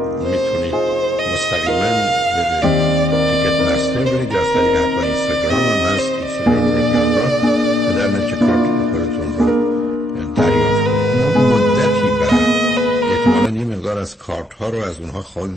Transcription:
Already playing: grand piano F1 F2 D#4 F4 G4 G#4 A#4
0.23 violin C5
0.72 grand piano D#4 F4 G#4, violin C5
1.19 violin D#5
1.66 grand piano D#4 F4 A#4, violin F5
2.62 grand piano D#2 D#3 C4 D#4 G4, violin D5
3.11 grand piano C4 D#4 A#4, violin D5
3.58 grand piano C4 D#4 A#4
4.06 violin C5
4.31 violin A#4
4.54 grand piano C4 D#4 A#4
5.02 violin D5
5.50 grand piano C4 D#4 G4, violin D#5
5.99 violin C5
6.22 violin D5
6.46 grand piano A#1 A#2 A#3 D4 G#4
6.93 grand piano A#3 D4 G#4
7.42 grand piano A#3 D4 G#4
8.41 grand piano A#3 D4 E4
8.48 grand piano F4
9.39 grand piano A#3 D4 G#4
9.47 grand piano A#4
10.37 grand piano G#1 G#2 G#3 B3 G#4, violin A#4
10.86 violin B4
11.34 grand piano G#3 B3 G#4
12.29 grand piano A#3 B3 G#4, violin D#5
12.77 violin B4
13.02 violin A#4
13.26 grand piano A#3 B3 G#4

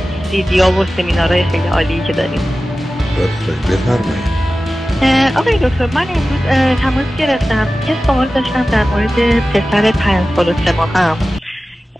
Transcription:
Already playing: fingered electric bass D#2, overdriven electric guitar B2 G#3, clean electric guitar D#5
0.24 overdriven electric guitar B2 F#3, snare, closed hi-hat
0.46 fingered electric bass E2, overdriven electric guitar E2 B2, tonewheel organ B3 D4 E4 G#4 B4, kick, crash
0.87 overdriven electric guitar E2 B2, snare, ride
1.10 overdriven electric guitar E2 C#3, fingered electric bass F#2, tonewheel organ B3 D4 E4 G#4 C#5, clean electric guitar D4, kick, snare, ride
1.35 clean electric guitar E4
1.50 overdriven electric guitar E2 B2, snare, ride
1.56 clean electric guitar D4
1.73 overdriven electric guitar E2 B2, fingered electric bass G#2, kick, ride
1.99 clean electric guitar D4
2.13 overdriven electric guitar E2 B2, snare, ride
2.36 overdriven electric guitar E2 C#3, fingered electric bass B2, kick, snare, ride
2.77 overdriven electric guitar E2 B2, snare, ride
2.99 fingered electric bass A2, overdriven electric guitar A2 E3, tonewheel organ A3 C#4 E4 G4 A4, kick, snare, ride
3.40 overdriven electric guitar A2 E3, snare, ride
3.63 fingered electric bass G2, overdriven electric guitar A2 F#3, clean electric guitar E4, kick, snare, ride
3.88 clean electric guitar E4
4.03 overdriven electric guitar A2 E3, snare, ride
4.09 clean electric guitar E4
4.26 fingered electric bass E2, overdriven electric guitar A2 E3, kick, ride
4.50 clean electric guitar E4
4.66 overdriven electric guitar A2 E3, snare, ride
4.89 fingered electric bass A1, overdriven electric guitar A2 F#3, tonewheel organ A3 C#4 E4 G4 A4, kick, snare, ride
5.29 overdriven electric guitar A2 E3, snare, ride
5.51 fingered electric bass E1, overdriven electric guitar E2 B2, kick, ride
5.91 overdriven electric guitar E2 B2, muted fingered electric bass stroke, snare, ride
6.15 fingered electric bass F#1, overdriven electric guitar E2 C#3, tonewheel organ G#3 B3 D4 E4 G#4, kick, snare, ride
6.55 overdriven electric guitar E2 B2, snare, ride
6.78 fingered electric bass G#1, overdriven electric guitar E2 B2, kick, ride
7.18 overdriven electric guitar E2 B2, muted fingered electric bass stroke, snare, ride
7.23 clean electric guitar E5
7.41 fingered electric bass A1, overdriven electric guitar E2 C#3, kick, snare, ride
7.67 clean electric guitar D5
7.81 overdriven electric guitar E2 B2, tonewheel organ G#3 B3 D4 E4 G#4, snare, ride
7.88 clean electric guitar E5
8.04 fingered electric bass B1, overdriven electric guitar E2 B2, clean electric guitar D5, kick, ride
8.29 clean electric guitar B4
8.45 overdriven electric guitar E2 B2, snare, ride
8.51 clean electric guitar D5
8.68 fingered electric bass C#2, overdriven electric guitar E2 C#3, clean electric guitar B4, kick, snare, ride
8.91 clean electric guitar G4
9.08 overdriven electric guitar E2 B2, tonewheel organ G#3 B3 D4 E4 G#4, snare, ride
9.14 clean electric guitar B4
9.31 fingered electric bass D2, overdriven electric guitar E2 B2, clean electric guitar G4, kick, ride
9.55 clean electric guitar E4
9.71 overdriven electric guitar E2 B2, snare, ride
9.76 clean electric guitar G4
9.94 overdriven electric guitar E2 C#3, fingered electric bass E2, clean electric guitar E4, kick, snare, ride
10.18 clean electric guitar D4
10.34 overdriven electric guitar E2 B2, snare, ride
10.57 overdriven electric guitar A2 E3, fingered electric bass A2, tonewheel organ G3 A3 C#4 E4 G4, kick, ride
10.98 overdriven electric guitar A2 E3, snare, ride
11.20 fingered electric bass G2, overdriven electric guitar A2 F#3, kick, snare, ride

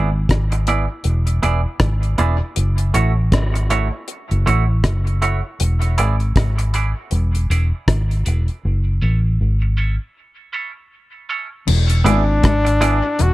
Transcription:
Already playing: fingered electric bass G#1
0.29 fingered electric bass G#1, kick, cross-stick, closed hi-hat
0.52 muted clean electric guitar stroke, closed hi-hat
0.67 clean electric guitar B3 E4 G#4 D5, closed hi-hat
1.04 fingered electric bass E1, closed hi-hat
1.27 closed hi-hat
1.43 fingered electric bass E1, clean electric guitar B3 E4 G#4 D5, closed hi-hat
1.80 fingered electric bass G#1, kick, cross-stick, closed hi-hat
2.03 closed hi-hat
2.18 fingered electric bass E1, clean electric guitar B3 E4 G#4 D5, closed hi-hat
2.56 fingered electric bass F#1, closed hi-hat
2.78 closed hi-hat
2.94 fingered electric bass A1, clean electric guitar A3 E4 F#4 C#5, closed hi-hat
3.32 fingered electric bass G#1, kick, cross-stick, closed hi-hat
3.54 muted clean electric guitar stroke, closed hi-hat
3.70 clean electric guitar A3 E4 F#4 C#5, closed hi-hat
4.08 closed hi-hat
4.31 fingered electric bass F#1, closed hi-hat
4.46 fingered electric bass A1, clean electric guitar A3 E4 F#4 C#5, closed hi-hat
4.84 fingered electric bass F#1, kick, cross-stick, closed hi-hat
5.07 closed hi-hat
5.22 clean electric guitar A3 E4 F#4 C#5, closed hi-hat
5.60 fingered electric bass E1, closed hi-hat
5.82 closed hi-hat
5.98 fingered electric bass G#1, clean electric guitar B3 E4 G#4 D5, closed hi-hat
6.20 closed hi-hat
6.36 fingered electric bass G#1, kick, cross-stick, closed hi-hat
6.58 muted clean electric guitar stroke, closed hi-hat
6.74 clean electric guitar B3 E4 G#4 D5, closed hi-hat
7.11 fingered electric bass E1, closed hi-hat
7.35 closed hi-hat
7.50 fingered electric bass E1, clean electric guitar B3 E4 G#4 D5, closed hi-hat
7.88 fingered electric bass G#1, kick, cross-stick, closed hi-hat
8.11 closed hi-hat
8.26 fingered electric bass E1, clean electric guitar B3 E4 G#4 D5, closed hi-hat
8.48 closed hi-hat
8.65 fingered electric bass F#1
9.02 fingered electric bass A1, clean electric guitar C#4 E4 A4 C#5
9.41 fingered electric bass G#1
9.62 muted clean electric guitar stroke
9.77 clean electric guitar C#4 E4 A4 C#5
10.53 clean electric guitar C#4 E4 A4 C#5
11.29 clean electric guitar C#4 E4 A4 C#5
11.67 fingered electric bass E1, clean electric guitar E2, crash
11.90 closed hi-hat
12.04 fingered electric bass G#1, clean electric guitar G#2 B3 E4 G#4 D5, closed hi-hat
12.10 flugelhorn D4
12.42 fingered electric bass G#1, clean electric guitar G#2, kick, cross-stick, closed hi-hat
12.65 muted clean electric guitar stroke, closed hi-hat
12.81 clean electric guitar B3 E4 G#4 D5, closed hi-hat
13.19 fingered electric bass E1, clean electric guitar E2, flugelhorn F#4, closed hi-hat

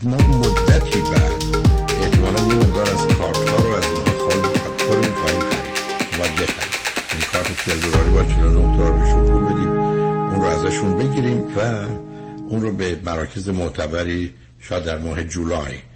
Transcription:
0.20 ambient pad A#2 D#3 G#3 D#4 A#4, synth pluck G#4, analog synth lead A#4, kick, clap, closed hi-hat, riser, shekere
0.33 closed hi-hat, open hi-hat
0.43 analog synth bass G#1, synth pluck G#4, closed hi-hat, open hi-hat, shekere
0.57 synth pluck G#4, snare, clap, closed hi-hat, high woodblock, shekere
0.67 kick, snare, closed hi-hat, shekere
0.81 synth pluck G#4, closed hi-hat
0.92 analog synth bass D#1, synth pluck G#4, analog synth lead A#4, clap, closed hi-hat, open hi-hat, shekere
1.05 closed hi-hat, shekere
1.16 synth pluck G#4, kick, clap, closed hi-hat, shekere
1.29 synth pluck G#4, snare, closed hi-hat
1.40 analog synth bass G#1, closed hi-hat, open hi-hat, shekere
1.53 synth pluck G#4, closed hi-hat, high woodblock, shekere
1.65 analog synth lead G4, synth pluck G#4, kick, snare, closed hi-hat, shekere
1.78 closed hi-hat
1.89 analog synth bass G#1, synth pluck G#4, clap, closed hi-hat, open hi-hat, shekere
2.02 synth pluck G#4, closed hi-hat, shekere
2.13 ambient pad C#4, analog synth lead F4, kick, clap, closed hi-hat
2.26 synth pluck G#4, snare, closed hi-hat
2.37 analog synth bass G#1, synth pluck G#4, closed hi-hat, open hi-hat, shekere
2.50 clap, closed hi-hat, high woodblock, shekere
2.60 synth pluck G#4, analog synth lead A#4, kick, snare, closed hi-hat, shekere
2.74 synth pluck G#4, snare, closed hi-hat
2.86 analog synth bass G#1, clap, closed hi-hat, open hi-hat, shekere
2.98 synth pluck G#4, closed hi-hat, shekere
3.10 synth pluck G#4, kick, clap, closed hi-hat, shekere
3.23 closed hi-hat
3.34 analog synth bass G#1, synth pluck G#4, analog synth lead C5, snare, closed hi-hat, open hi-hat, shekere
3.47 synth pluck G#4, clap, open hi-hat, high woodblock, shekere
3.58 kick, snare, closed hi-hat, shekere
3.71 synth pluck G#4, closed hi-hat
3.83 analog synth bass D#2, synth pluck G#4, snare, clap, closed hi-hat, open hi-hat, shekere
3.95 closed hi-hat, shekere
4.07 ambient pad C3 D#3 G3 D#4 G4, synth pluck G4, analog synth lead C5, kick, clap, closed hi-hat, shekere
4.19 synth pluck G4, closed hi-hat, open hi-hat
4.31 analog synth bass G#1, clap, closed hi-hat, open hi-hat, shekere
4.44 synth pluck G4, snare, closed hi-hat, high woodblock, shekere
4.55 synth pluck G4, kick, snare, clap, closed hi-hat, shekere
4.68 closed hi-hat
4.79 analog synth bass G#1, synth pluck G4, analog synth lead C5, clap, closed hi-hat, open hi-hat, shekere
4.92 synth pluck G4, closed hi-hat, shekere
5.04 kick, clap, closed hi-hat, shekere
5.16 synth pluck G4, snare, closed hi-hat
5.28 analog synth bass G#1, synth pluck G4, clap, closed hi-hat, open hi-hat, shekere
5.41 closed hi-hat, high woodblock, shekere
5.51 synth pluck G4, analog synth lead G4, kick, snare, clap, closed hi-hat, shekere
5.65 synth pluck G4, closed hi-hat
5.76 analog synth bass G#1, clap, closed hi-hat, open hi-hat, shekere
5.89 synth pluck G4, closed hi-hat, shekere
6.00 kick, clap, closed hi-hat
6.13 clap, closed hi-hat
6.24 analog synth bass G#1, clap, open hi-hat
6.37 clap, closed hi-hat, high woodblock
6.49 kick, clap, closed hi-hat
6.62 clap, closed hi-hat
6.73 analog synth bass G#1, clap, open hi-hat
6.86 clap, closed hi-hat
6.97 kick, clap, closed hi-hat
7.10 clap, closed hi-hat
7.21 analog synth bass G#1, clap, open hi-hat
7.34 clap, open hi-hat, high woodblock
7.46 kick, clap, closed hi-hat
7.58 clap, closed hi-hat
7.70 analog synth bass G#2, clap, open hi-hat
7.83 clap, closed hi-hat
7.94 analog synth bass G#1, ambient pad C3 D#3 G#3 D#4 G#4, synth pluck G#4, analog synth lead G#4, snare, clap, floor tom, impact

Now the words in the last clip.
ما مدتی بعد احتمالا یه مقدار از کارت ها رو از اونها خودمون خواهیم خرید. شما باید بخریم. یعنی کارت 40 دلاری باید 49 دلار بهشون پول بدیم اون رو ازشون بگیریم و اون رو به مراکز معتبری شاید در ماه جولای